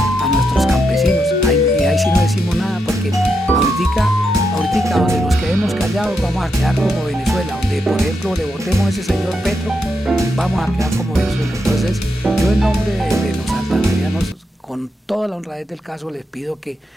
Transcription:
Already playing: G1 C6
0.19 A#5, ride
0.33 B1 B5, kick, ride
0.56 G3 C4 D4 E4 C5 G5, muted upright bass stroke, kick
0.69 C2 E5, snare, hi-hat pedal, ride
0.94 C5
1.06 E2 D5, kick, ride
1.31 F#4
1.42 D2 B4, kick, snare, hi-hat pedal, ride
1.68 D5
1.78 F#2 E5, kick, ride
2.05 G#5
2.15 G#2, kick, snare, hi-hat pedal, ride
2.38 ride
2.51 A2, kick, ride
2.88 G2, kick, snare, hi-hat pedal, ride
3.12 F#5, snare
3.25 F#2 G5, kick, ride
3.48 A3 C4 E4 G4 B4 D6, kick
3.62 E2 C#6, kick, snare, hi-hat pedal, ride
3.85 B5, muted upright bass stroke, kick, ride
3.98 G#2 C6, kick, ride
4.24 A#5
4.34 F#2, kick, snare, hi-hat pedal, ride
4.38 G#5
4.57 G5, ride
4.71 F2 F#5, snare
4.84 snare
4.94 F3 F#3 C4 D#4 A#4, floor tom
5.08 D#2, snare, hi-hat pedal
5.31 kick, crash
5.45 G1, kick
5.68 A3 B3 D4 F#4
5.81 A1, kick, snare, hi-hat pedal, ride
6.04 C5, muted upright bass stroke, ride
6.17 B1 B4, kick, ride
6.53 C2, kick, snare, hi-hat pedal, ride
6.76 A3 D4 D#4 G4 D5, ride
6.89 B1 D#5, kick, ride
7.14 G5
7.26 D#2 A5, kick, snare, hi-hat pedal, ride
7.49 G5, ride
7.62 G2, kick, ride
7.86 A3 D4 D#4 G4
7.99 F2, kick, snare, hi-hat pedal, ride
8.22 ride
8.36 E2, kick, ride
8.59 snare
8.72 G2, kick, snare, hi-hat pedal, ride
8.95 muted upright bass stroke, ride
9.08 F#2 B3 D4 F#4 G4, kick, ride
9.31 F#5, ride
9.45 E2, kick, snare, hi-hat pedal, ride
9.69 G5
9.82 D2 D5, kick, ride
10.05 A3 C4 E4 F4 F5
10.18 C2, kick, snare, hi-hat pedal, ride
10.41 ride
10.55 C#2 G#5
10.67 mid tom
10.79 snare
10.91 A#1, snare, hi-hat pedal
11.15 G3 B3 D4 F#4, kick, crash
11.28 C2
11.41 B1, snare
11.53 G1, snare
11.65 A1 G3 B3 D4 E4, kick, snare, hi-hat pedal, ride
11.88 ride
12.02 B1, kick, ride
12.24 G3 B3 D4 E4 G5
12.38 C2, kick, snare, hi-hat pedal, ride
12.62 A5
12.74 A1 E5, kick, ride
13.00 G5
13.10 E2 G3 B3 C4 E4, kick, snare, hi-hat pedal, ride
13.34 ride
13.47 D2 B5, kick, ride
13.70 F#3 A3 C4 E4
13.84 F#2, kick, snare, hi-hat pedal, ride
14.20 G2, kick, ride

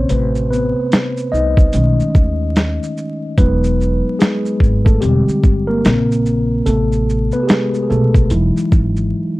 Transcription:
Already playing: C#3 A#3 C4 C#4 C5 C#5
0.09 A1 C3 A3 B4, closed hi-hat, shaker
0.35 shaker
0.51 B3 B4, shaker
0.92 snare, closed hi-hat, shaker
1.17 shaker
1.32 C2 D#4 D#5, shaker
1.57 kick, shaker
1.73 B1 D#3 G#3 A3 C#4, closed hi-hat, shaker
2.00 muted upright bass stroke, shaker
2.15 D#2, kick, shaker
2.56 snare, closed hi-hat, shaker
2.83 shaker
2.97 shaker
3.38 E1 F#3 G#3 B3 D#4 B4, kick, closed hi-hat, shaker
3.64 shaker
3.81 shaker
4.19 G#3 G#4, snare, closed hi-hat, shaker
4.46 shaker
4.60 G#1, kick, shaker
4.85 A3 A4, kick, shaker
5.01 E1 D3 G3 G#3 C4 G4, closed hi-hat, shaker
5.28 muted upright bass stroke, shaker
5.44 G1, kick, shaker
5.67 A#3 A#4
5.84 A#1 C#3 A#3 C4, snare, closed hi-hat, shaker
6.12 shaker
6.26 shaker
6.66 A1 C3 A3 B3 A4, closed hi-hat, shaker
6.92 shaker
7.10 shaker
7.32 B3 B4, shaker
7.43 G4
7.48 G#3 G#4, snare, closed hi-hat, shaker
7.74 shaker
7.83 G#4
7.90 B1 A3 A4, shaker
8.14 kick, shaker
8.30 E1 E3 F#3 G#3 D#4 E4, closed hi-hat, shaker
8.56 muted upright bass stroke, shaker
8.72 G#1, kick, shaker
8.97 shaker

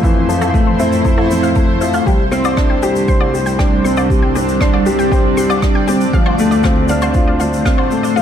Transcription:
Already playing: F2 F3 A3 C4 E4 C5
0.03 E3 E4, kick, shaker
0.29 F3 A4, shaker
0.41 A4, low woodblock, shaker
0.54 A3, kick, shaker
0.67 C5
0.80 C4 E4, shaker
0.92 shaker
1.05 E4 A4, kick, shaker
1.18 A4, low woodblock
1.30 C4, shaker
1.43 F5, shaker
1.56 A3 A4, kick, shaker
1.81 F3 E5, shaker
1.94 F5, low woodblock, shaker
2.06 C2 G3 C4 D4 G4, kick, shaker
2.32 C4 C6, shaker
2.45 D5, low woodblock, shaker
2.57 D4, kick, cross-stick, shaker
2.70 G5
2.82 G4, shaker
2.96 shaker
3.08 C5 C6, kick, shaker
3.20 D5, low woodblock
3.33 G4, shaker
3.46 G5, shaker
3.59 D4 G4, kick, cross-stick, shaker
3.84 C4 C6, shaker
3.97 D5, low woodblock, shaker
4.10 G3 D5, kick, shaker
4.22 G5
4.35 C4 G4, shaker
4.49 shaker
4.61 D4 C6, kick, cross-stick, shaker
4.74 D5, low woodblock
4.86 G4, shaker
4.99 G5, shaker
5.12 G4 C5, kick, shaker
5.37 G4 C6, shaker
5.50 D5, low woodblock, shaker
5.62 D4, kick, cross-stick, shaker
5.75 G5
5.88 C4 G4, shaker
6.01 shaker
6.13 D2 F3 A3 D4 F4 C5 F5, kick, shaker
6.26 C5, low woodblock
6.39 A3, shaker
6.51 D5, shaker
6.63 C4 F4, kick, cross-stick, shaker
6.88 D4 F5, shaker
7.02 C5, low woodblock, shaker
7.14 F4, kick, shaker
7.28 D5
7.40 D4 F4, shaker
7.53 shaker
7.65 C4 F5, kick, cross-stick, shaker
7.78 C5, low woodblock
7.91 A3, shaker
8.03 D5, shaker
8.16 F3 F4, shaker

